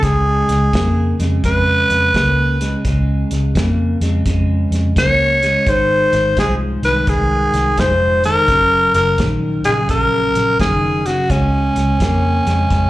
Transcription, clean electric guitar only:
0.03 C#3 G#3
0.73 C#3 A#3
1.19 C#3 G#3
1.44 C#3 G#3
2.15 C#3 A#3
2.61 C#3 G#3
2.85 C#3 G#3
3.55 C#3 A#3
4.02 C#3 G#3
4.26 C#3 G#3
4.97 C#3 A#3
5.43 C#3 G#3
5.67 G#2 D#3
6.37 G#2 F3
6.84 G#2 D#3
7.08 G#2 D#3
7.78 G#2 F3
8.25 G#2 D#3
8.49 F#2 C#3
9.19 F#2 D#3
9.66 F#2 C#3
9.90 F#2 C#3
10.60 F#2 D#3
11.06 F#2 C#3
11.31 C#3 G#3
12.01 C#3 A#3
12.47 C#3 G#3
12.71 C#3 G#3

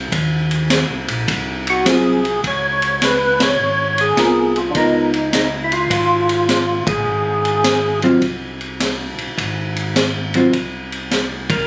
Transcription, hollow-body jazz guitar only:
1.85 F#3 C4 F4
4.18 B3 F4 A#4
4.75 B3 F4 A#4
8.03 F#3 C4 F4
10.35 F#3 C4 F4

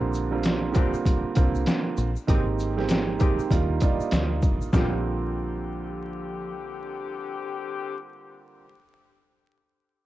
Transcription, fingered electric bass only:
Already playing: A#1
1.37 C2
1.98 A#1
2.29 G#1
3.51 D#2
4.12 D2
4.43 A1
4.73 A#1

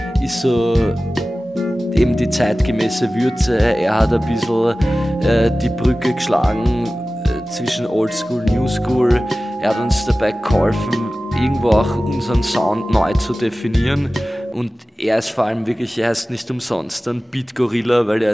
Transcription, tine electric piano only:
Already playing: F3 F#3 A#3 G#4
1.55 F#3 A#3 F4 G#4
1.95 F#3 C#4 D#4 F#4
4.80 E3 C#4 D#4 C5
4.87 F3
8.45 G#3 D#4 F#4 B4
8.55 C5
10.49 G#3 D#4 F#4 D#5
11.70 G#3 F4 F#4 A#4

